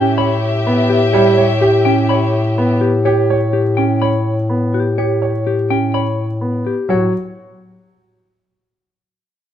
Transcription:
Already playing: bass clarinet A2, grand piano C#4, string section G4 E5, clean electric guitar G5
0.18 grand piano C#5, clean electric guitar B5
0.67 grand piano B3
0.90 clean electric guitar G4
1.13 grand piano G3 G4, clean electric guitar C#5
1.38 grand piano C#5
1.61 clean electric guitar G4, grand piano G4
1.85 grand piano C#4, clean electric guitar G5
2.09 grand piano C#5, clean electric guitar B5
2.58 grand piano B3
2.81 clean electric guitar G4
3.05 grand piano G4, clean electric guitar C#5
3.30 grand piano C#5
3.53 clean electric guitar G4
3.77 grand piano C#4, clean electric guitar G5
4.02 grand piano C#5, clean electric guitar B5
4.50 grand piano B3
4.74 clean electric guitar G4
4.98 grand piano G4, clean electric guitar C#5
5.22 grand piano C#5
5.47 clean electric guitar G4
5.70 grand piano C#4, clean electric guitar G5
5.94 grand piano C#5, clean electric guitar B5
6.41 grand piano B3
6.67 clean electric guitar G4
6.89 bass clarinet A2, grand piano F#3 F#4, clean electric guitar C#5

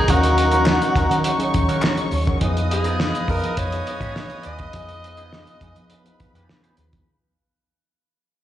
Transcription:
Already playing: horn section A#2 F#3 D#4, tine electric piano F#3 C#4 D#4 A#4, alto saxophone G#4, string section A#4 A#5
0.07 fingered electric bass D#2, tine electric piano F#3 C#4 D#4 F5, clean electric guitar C#4 F#4 A#4, alto saxophone F#4, kick, closed hi-hat
0.23 closed hi-hat
0.38 muted clean electric guitar stroke, closed hi-hat
0.51 tine electric piano F3 C#4 D#4 C#5, clean electric guitar C#4 F#4 A#4, closed hi-hat
0.59 tine electric piano F#3
0.66 muted clean electric guitar stroke, snare, clap
0.82 closed hi-hat
0.96 fingered electric bass D#2, clean electric guitar C#4 F#4 A#4, kick, closed hi-hat
1.10 fingered electric bass D#3, muted clean electric guitar stroke, closed hi-hat
1.24 string section C#5 C#6, muted clean electric guitar stroke, closed hi-hat
1.38 tine electric piano F#3 C#4 D#4 G#4, muted clean electric guitar stroke, closed hi-hat
1.54 fingered electric bass D#2, kick, closed hi-hat
1.68 fingered electric bass D#3, clean electric guitar C#4 F#4 A#4, closed hi-hat
1.82 clean electric guitar C#4 F#4 A#4, snare, clap
1.97 closed hi-hat
2.11 fingered electric bass D#2, muted clean electric guitar stroke, open hi-hat
2.27 clean electric guitar C#4 F#4 A#4, kick, closed hi-hat
2.40 fingered electric bass F2, tine electric piano F3 B3 D#4 G#4, horn section G#3 F4 B4, clean electric guitar B3 D#4 G#4, string section D#5 D#6, kick, closed hi-hat
2.57 closed hi-hat
2.71 alto saxophone G#4, muted clean electric guitar stroke, closed hi-hat
2.83 tine electric piano F3 B3 D#4 G#4, clean electric guitar D#4 A#4, closed hi-hat
2.87 clean electric guitar B3
3.00 snare
3.15 closed hi-hat
3.28 fingered electric bass F2, clean electric guitar B3 D#4 A#4, alto saxophone A#4, kick, open hi-hat
3.43 fingered electric bass F3, closed hi-hat
3.57 fingered electric bass F2, alto saxophone C#5, muted clean electric guitar stroke, kick, closed hi-hat
3.71 tine electric piano F3 B3 D#4 G#4, muted clean electric guitar stroke, closed hi-hat
3.87 closed hi-hat
4.00 fingered electric bass G#2, clean electric guitar B3 D#4 G#4, kick, closed hi-hat
4.16 snare
4.30 closed hi-hat
4.43 fingered electric bass D#2, clean electric guitar B3 D#4, alto saxophone D#5, closed hi-hat
4.48 clean electric guitar G#4
4.59 muted clean electric guitar stroke, kick, closed hi-hat
4.73 fingered electric bass F2, tine electric piano F3 B3 D#4 G#4, clean electric guitar B3 D#4 G#4, kick, closed hi-hat
4.89 closed hi-hat
5.04 muted clean electric guitar stroke, closed hi-hat
5.16 tine electric piano F3 B3 D#4 G#4, clean electric guitar B3 D#4 G#4, closed hi-hat
5.33 snare
5.47 closed hi-hat
5.61 fingered electric bass F2, clean electric guitar B3 D#4 G#4, kick, closed hi-hat
5.76 fingered electric bass F3, muted clean electric guitar stroke, closed hi-hat
5.90 string section B4 B5, muted clean electric guitar stroke, closed hi-hat
6.04 tine electric piano F3 B3 D#4 F4, muted clean electric guitar stroke, closed hi-hat
6.20 muted fingered electric bass stroke, kick, closed hi-hat
6.34 fingered electric bass F2, clean electric guitar B3 D#4 G#4, closed hi-hat
6.49 muted clean electric guitar stroke, snare
6.63 clean electric guitar B3 D#4 G#4, closed hi-hat
6.77 fingered electric bass D#2, muted clean electric guitar stroke, closed hi-hat
6.93 muted clean electric guitar stroke, kick, closed hi-hat

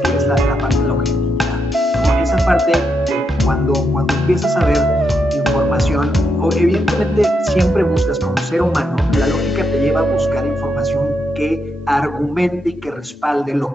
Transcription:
0.03 picked electric bass E2, tine electric piano C#4 D4 F#4 G4, soft synth lead C#5, cross-stick, closed hi-hat
0.13 tine electric piano G#4
0.25 picked electric bass F#2
0.37 picked electric bass G#1, clean electric guitar D4 G#4 C#5, kick, closed hi-hat
0.60 cross-stick
0.69 picked electric bass A1, tine electric piano B3 C#4 E4, kick, closed hi-hat
0.75 tine electric piano G#4
1.06 closed hi-hat
1.40 picked electric bass A1, cross-stick, closed hi-hat
1.72 soft synth lead E5, open hi-hat
1.94 picked electric bass A1, cross-stick
2.04 picked electric bass B1, clean electric guitar C#4, kick, closed hi-hat
2.08 clean electric guitar G#4 B4
2.29 soft synth lead E5
2.38 picked electric bass B1, kick, closed hi-hat
2.59 closed hi-hat
2.74 picked electric bass C#2, soft synth lead C#5, cross-stick, closed hi-hat
3.07 clean electric guitar C#4 G#4, closed hi-hat
3.11 clean electric guitar B4
3.29 picked electric bass C#2, cross-stick
3.39 picked electric bass D2, tine electric piano C#3 A3 E4, kick, closed hi-hat
3.44 tine electric piano F#4
3.75 closed hi-hat
4.09 picked electric bass E2, cross-stick, closed hi-hat
4.42 soft synth lead E5, closed hi-hat
4.61 picked electric bass C#2, kick, cross-stick
4.75 picked electric bass D2, closed hi-hat
5.00 soft synth lead D5
5.09 picked electric bass C#2, kick, closed hi-hat
5.31 closed hi-hat
5.44 picked electric bass B1, tine electric piano A3 C#4 D#4 G#4, soft synth lead C#5, cross-stick, closed hi-hat
5.68 picked electric bass D#2
5.80 picked electric bass D#2, kick, closed hi-hat
6.03 cross-stick
6.13 picked electric bass E2, tine electric piano G#3 C#4 D4, kick, closed hi-hat
6.19 tine electric piano F#4
6.51 cross-stick, closed hi-hat
6.74 cross-stick
6.88 picked electric bass D2, cross-stick, closed hi-hat
7.24 soft synth lead E5, closed hi-hat
7.46 picked electric bass D2, soft synth lead C#5, cross-stick, closed hi-hat
7.59 picked electric bass E2, soft synth lead B4, kick, closed hi-hat
7.84 picked electric bass E2
7.97 kick, closed hi-hat
8.21 picked electric bass F#2, closed hi-hat
8.37 cross-stick, closed hi-hat
8.60 picked electric bass E2
8.75 picked electric bass E3, closed hi-hat
8.98 kick, cross-stick
9.09 tine electric piano A3 C#4, kick
9.14 picked electric bass F#1, tine electric piano E4, soft synth lead C#5, crash
9.21 tine electric piano G#4

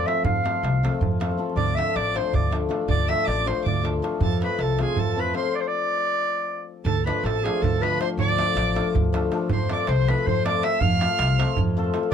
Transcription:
0.06 hammered dulcimer F3 A3 C4 F4 A4, clarinet E5, darbuka tek
0.24 upright bass F2, clarinet F5, darbuka dum
0.36 darbuka tek
0.43 hammered dulcimer F3 A3 C4 F4 A4, darbuka tek
0.63 upright bass C2, darbuka tek
0.83 hammered dulcimer F3 A3 C4 F4 A4, darbuka tek
0.95 darbuka tek
1.01 upright bass F2, darbuka dum
1.12 darbuka tek
1.20 hammered dulcimer F3 A3 C4 F4 A4, darbuka tek
1.31 darbuka tek
1.37 hammered dulcimer F3 A3 C4 F4 A4
1.50 darbuka tek
1.56 upright bass D2, clarinet D5, violin D6, darbuka dum
1.75 hammered dulcimer F3 A3 D4 F4 A4, clarinet E5, violin E6, darbuka tek
1.87 darbuka tek
1.96 upright bass A1, clarinet D5, violin D6, darbuka tek
2.06 darbuka tek
2.15 hammered dulcimer F3 A3 D4 F4 A4, clarinet C5, violin C6, darbuka tek
2.25 darbuka tek
2.34 upright bass D2, clarinet D5, violin D6, darbuka dum
2.44 darbuka tek
2.51 hammered dulcimer F3 A3 D4 F4 A4, darbuka tek
2.69 hammered dulcimer F3 A3 D4 F4 A4, darbuka tek
2.89 upright bass D2, clarinet D5, violin D6, darbuka dum
3.08 hammered dulcimer F3 A3 D4 F4 A4, clarinet E5, violin E6, darbuka tek
3.25 upright bass A1, clarinet D5, violin D6, darbuka tek
3.38 darbuka tek
3.46 hammered dulcimer F3 A3 D4 F4 A4, clarinet C5, violin C6, darbuka tek
3.56 darbuka tek
3.64 upright bass D2, clarinet D5, violin D6, darbuka dum
3.76 darbuka tek
3.83 hammered dulcimer F3 A3 D4 F4 A4, darbuka tek
4.02 hammered dulcimer F3 A3 D4 F4 A4, darbuka tek
4.20 upright bass F2, clarinet A4, violin A5, darbuka dum
4.42 hammered dulcimer F3 A3 C4 F4 A4, clarinet B4, violin B5, darbuka tek
4.51 darbuka tek
4.59 upright bass C2, clarinet A4, violin A5, darbuka tek
4.70 darbuka tek
4.79 hammered dulcimer F3 A3 C4 F4 A4, clarinet G#4, violin G#5, darbuka tek
4.88 darbuka tek
4.96 upright bass F2, clarinet A4, violin A5, darbuka dum
5.08 darbuka tek
5.16 hammered dulcimer F3 A3 C4 F4 A4, clarinet B4, violin B5
5.33 hammered dulcimer F3 A3 C4 F4 A4, clarinet C5, violin C6, darbuka tek
5.55 clarinet D5
5.60 clarinet C5
5.67 clarinet D5
6.84 upright bass D2, clarinet A4, violin A5, darbuka dum
7.06 hammered dulcimer F3 A3 D4 F4 A4, clarinet B4, violin B5, darbuka tek
7.17 darbuka tek
7.23 upright bass A1, clarinet A4, violin A5, darbuka tek
7.36 darbuka tek
7.44 hammered dulcimer F3 A3 D4 F4 A4, clarinet G#4, violin G#5, darbuka tek
7.56 darbuka tek
7.62 upright bass D2, clarinet A4, violin A5, darbuka dum
7.75 darbuka tek
7.81 hammered dulcimer F3 A3 D4 F4 A4, clarinet B4, violin B5, darbuka tek
8.00 hammered dulcimer F3 A3 D4 F4 A4, clarinet C5, violin C6, darbuka tek
8.17 upright bass D2, clarinet D5, violin D6, darbuka dum
8.37 hammered dulcimer F3 A3 D4 F4 A4, darbuka tek
8.48 darbuka tek
8.56 upright bass A1, darbuka tek
8.75 hammered dulcimer F3 A3 D4 F4 A4, darbuka tek
8.87 darbuka tek
8.95 upright bass D2, darbuka dum
9.05 darbuka tek
9.13 hammered dulcimer F3 A3 D4 F4 A4, darbuka tek
9.31 hammered dulcimer F3 A3 D4 F4 A4, darbuka tek
9.50 upright bass F2, clarinet C5, violin C6, darbuka dum
9.69 hammered dulcimer F3 A3 C4 F4 A4, clarinet D5, violin D6, darbuka tek
9.79 darbuka tek
9.87 upright bass C2, clarinet C5, violin C6, darbuka tek
9.99 darbuka tek
10.07 hammered dulcimer F3 A3 C4 F4 A4, clarinet B4, violin B5, darbuka tek
10.19 darbuka tek
10.26 upright bass F2, clarinet C5, violin C6, darbuka dum
10.37 darbuka tek
10.45 hammered dulcimer F3 A3 C4 F4 A4, clarinet D5, violin D6, darbuka tek
10.62 hammered dulcimer F3 A3 C4 F4 A4, clarinet E5, violin E6, darbuka tek
10.80 upright bass F2, clarinet F5, violin F6, darbuka dum
10.91 darbuka tek
11.01 hammered dulcimer F3 A3 C4 F4 A4, darbuka tek
11.10 darbuka tek
11.19 upright bass C2, darbuka tek
11.38 hammered dulcimer F3 A3 C4 F4 A4, darbuka tek
11.49 darbuka tek
11.57 upright bass F2, darbuka dum
11.77 hammered dulcimer F3 A3 C4 F4 A4
11.84 darbuka tek
11.94 hammered dulcimer F3 A3 C4 F4 A4, darbuka tek
12.03 darbuka tek

